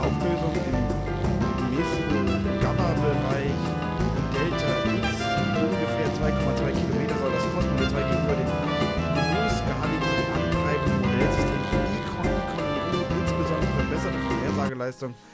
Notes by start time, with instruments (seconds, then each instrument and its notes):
Already playing: fingered electric bass D2
0.03 grand piano D3 D4 D5, high bongo, high conga, high timbale, short guiro, claves, maracas
0.20 grand piano D3 D4 D5, high bongo, high conga, long guiro, maracas
0.37 high bongo, high conga, high timbale, maracas
0.54 grand piano F3 F4 A4, high bongo, high conga, high timbale, short guiro, claves, maracas
0.71 fingered electric bass G1, grand piano D3 D4 D5, high conga, short guiro, maracas
0.89 high bongo, high conga, long guiro, maracas
1.06 grand piano F3 F4 G4, high conga, claves, maracas
1.23 fingered electric bass C2, low bongo, high conga, low timbale, short guiro, maracas
1.41 grand piano C3 C4 C5, low bongo, high conga, low timbale, short guiro, maracas
1.58 trumpet section E4 G4, high bongo, high conga, high timbale, long guiro, maracas
1.75 grand piano E3 E4 G4, trumpet section G4 B4, high bongo, high conga, high timbale, maracas
1.92 high bongo, high conga, short guiro, maracas
2.10 fingered electric bass G2, grand piano E3 E4 G4, trumpet section A4 C5, high conga, high timbale, short guiro, maracas
2.27 trumpet section C5 E5, high bongo, high conga, low conga, high timbale, long guiro, maracas
2.44 grand piano E3 E4 G4, trumpet section B4 D5, high bongo, high conga, low conga, maracas
2.61 fingered electric bass B1, high bongo, low bongo, high conga, high timbale, low timbale, short guiro, maracas
2.78 grand piano D3 D4 D5, trumpet section A4 C5, high bongo, high conga, high timbale, short guiro, maracas
2.96 grand piano D3 D4 D5, trumpet section F4 B4, high bongo, high conga, long guiro, maracas
3.13 grand piano D3 D4 D5, high bongo, high conga, high timbale, maracas
3.30 grand piano F3 F4 A4, high bongo, high conga, high timbale, short guiro, maracas
3.47 fingered electric bass E2, trumpet section G#4 B4, high conga, short guiro, maracas
3.65 grand piano D3 D4 D5, high bongo, high conga, high timbale, long guiro, maracas
3.81 grand piano G#3 G#4 B4, high bongo, high conga, high timbale, maracas
3.99 fingered electric bass A1, high bongo, low bongo, high conga, low timbale, short guiro, maracas
4.16 grand piano C3 C4 C5, high conga, short guiro, maracas
4.33 trumpet section A4 C5, high bongo, high conga, high timbale, long guiro, maracas
4.51 grand piano E3 E4 G4, trumpet section B4 D5, high bongo, high conga, high timbale, maracas
4.68 high bongo, high conga, short guiro, maracas
4.85 fingered electric bass A2, grand piano E3 E4 G4, trumpet section C5 E5, high conga, high timbale, short guiro, maracas
5.03 trumpet section E5 G5, high bongo, high conga, low conga, high timbale, long guiro, maracas
5.20 grand piano E3 C4 G4, trumpet section D5 F5, high bongo, high conga, maracas
5.37 fingered electric bass G2, high bongo, low bongo, high conga, high timbale, short guiro, maracas
5.54 grand piano A#2 A#3 A#4, trumpet section C5 E5, high bongo, high conga, high timbale, short guiro, maracas
5.71 grand piano A#2 A#3 A#4, trumpet section A#4 D5, high bongo, high conga, long guiro, maracas
5.88 grand piano A#2 A#3 A#4, high bongo, high conga, high timbale, maracas
6.05 grand piano D3 D4 F4, high bongo, high conga, high timbale, short guiro, maracas
6.22 fingered electric bass C2, trumpet section A#4 D5, high conga, short guiro, maracas
6.40 grand piano A#2 A#3 A#4, high bongo, high conga, high timbale, long guiro, maracas
6.57 grand piano E3 E4 G4, high bongo, high conga, high timbale, maracas
6.74 fingered electric bass F2, high bongo, low bongo, high conga, short guiro, maracas
6.92 grand piano A2 A3 A4, high conga, short guiro, maracas
7.09 trumpet section F4 A4, high bongo, high conga, high timbale, long guiro, claves, maracas
7.26 grand piano C3 C4 E4, trumpet section A4 C5, high bongo, high conga, high timbale, maracas
7.43 high bongo, high conga, short guiro, maracas
7.60 fingered electric bass C2, grand piano C3 C4 E4, trumpet section B4 D5, high conga, high timbale, short guiro, maracas
7.77 trumpet section C5 F5, high bongo, high conga, low conga, high timbale, long guiro, claves, maracas
7.95 grand piano C3 C4 E4, trumpet section C5 E5, high bongo, high conga, maracas
8.11 fingered electric bass E2, high bongo, low bongo, high conga, high timbale, low timbale, short guiro, maracas
8.29 grand piano D3 D4 D5, high bongo, high conga, high timbale, short guiro, claves, maracas
8.45 grand piano D3 D4 D5, trumpet section G#4 B4, high bongo, high conga, long guiro, maracas
8.63 grand piano D3 D4 D5, trumpet section B4 D5, high bongo, high conga, high timbale, maracas
8.80 grand piano G#3 G#4 B4, high bongo, high conga, high timbale, short guiro, claves, maracas
8.97 fingered electric bass E2, trumpet section C5 E5, high conga, short guiro, maracas
9.15 grand piano D3 D4 D5, trumpet section E5 G#5, high bongo, high conga, high timbale, long guiro, maracas
9.32 grand piano G#3 G#4 B4, trumpet section D5 F5, high conga, high timbale, claves, maracas
9.48 fingered electric bass A1, high bongo, low bongo, high conga, short guiro, maracas
9.66 grand piano C3 C4 C5, high conga, short guiro, maracas
9.83 trumpet section E4 A4, high bongo, high conga, high timbale, long guiro, claves, maracas
10.00 grand piano E3 E4 G4, trumpet section A4 C5, high bongo, high conga, high timbale, maracas
10.18 high bongo, high conga, short guiro, maracas
10.35 fingered electric bass E2, grand piano E3 E4 G4, trumpet section B4 D5, high conga, high timbale, short guiro, maracas
10.52 trumpet section A4 C5, high bongo, high conga, low conga, high timbale, long guiro, claves, maracas
10.69 grand piano E3 E4 G4, high bongo, high conga, maracas
10.86 fingered electric bass G2, trumpet section A4 C5, high bongo, low bongo, high conga, high timbale, short guiro, maracas
11.03 grand piano B2 B3 B4, trumpet section G4 B4, high bongo, high conga, high timbale, short guiro, claves, maracas
11.20 fingered electric bass G1, grand piano D4 F4 G4, high bongo, high conga, high timbale, long guiro, claves, maracas
11.38 fingered electric bass G1, grand piano D4 F4 G4, high bongo, high conga, high timbale, long guiro, claves, maracas
11.72 fingered electric bass G1, grand piano D4 F4 G4, high bongo, high conga, high timbale, long guiro, claves, maracas
12.23 fingered electric bass G1, grand piano D4 F4 G4, trumpet section D4 G4, high bongo, high conga, high timbale, long guiro, claves, maracas
12.58 trumpet section A4 D5, high bongo, high conga, high timbale, long guiro, claves, maracas
12.75 grand piano E3 E4 G4, high bongo, high conga, high timbale, maracas
12.92 grand piano C3 C4 C5, trumpet section A4 D5, high bongo, high conga, short guiro, maracas
13.09 fingered electric bass E2, grand piano E3 E4 G4, trumpet section A4 C5, high conga, high timbale, short guiro, maracas
13.27 high bongo, high conga, low conga, high timbale, long guiro, claves, maracas
13.44 grand piano E3 E4 G4, high bongo, high conga, maracas
13.61 fingered electric bass C2, trumpet section A4 C5, high bongo, low bongo, high conga, high timbale, short guiro, maracas
13.78 grand piano C3 C4 C5, high bongo, high conga, high timbale, short guiro, claves, maracas
13.95 grand piano C3 C4 C5, trumpet section G4 A#4, high bongo, high conga, long guiro, maracas
14.12 trumpet section G4 A#4, high bongo, high conga, high timbale, maracas
14.30 grand piano E3 E4 G4, high bongo, high conga, high timbale, short guiro, claves, maracas
14.47 fingered electric bass G2, grand piano C3 C4 C5, high conga, short guiro, maracas
14.65 high bongo, high conga, high timbale, long guiro, maracas